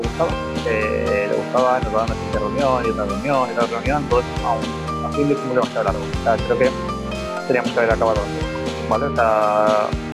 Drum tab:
HH |o-o-o-o-o-o-o-o-|o-o-o-o-o-o-o-o-|o-o-o-o-o-o-o-o-|o-o-o-o-o-o-o-o-|
SD |----o-------o--o|----o-------o---|----o-------o--o|----o-------o--o|
BD |o-o-----------o-|o-o-----------o-|o-o-----------o-|o-o-----------o-|

HH |o-o-o-o-o-o-o-o-|
SD |----o-------o---|
BD |o-o-----------o-|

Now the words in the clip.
gustaba, que le gustaba, nos daban una siguiente reunión y otra reunión y otra reunión, entonces aún así lo hicimos demasiado largo. O sea, creo que teníamos que haber acabado antes, ¿vale? O sea,